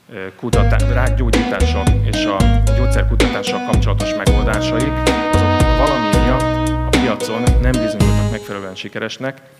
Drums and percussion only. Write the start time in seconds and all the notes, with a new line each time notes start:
0.53 kick, closed hi-hat
0.80 closed hi-hat
1.07 closed hi-hat
1.33 snare, closed hi-hat
1.60 snare, closed hi-hat
1.87 kick, snare, closed hi-hat
2.13 closed hi-hat
2.40 kick, closed hi-hat
2.67 closed hi-hat
2.93 closed hi-hat
3.20 snare, closed hi-hat
3.47 closed hi-hat
3.73 kick, snare, closed hi-hat
4.00 closed hi-hat
4.26 kick, closed hi-hat, shaker
4.54 closed hi-hat
4.80 snare, closed hi-hat
5.06 snare, closed hi-hat, shaker
5.33 closed hi-hat
5.60 kick, snare, closed hi-hat, shaker
5.86 closed hi-hat, shaker
6.13 kick, closed hi-hat, shaker
6.40 closed hi-hat, shaker
6.66 closed hi-hat, shaker
6.93 snare, closed hi-hat, shaker
7.20 closed hi-hat
7.47 kick, snare, closed hi-hat, shaker
7.74 closed hi-hat
8.00 kick, crash, shaker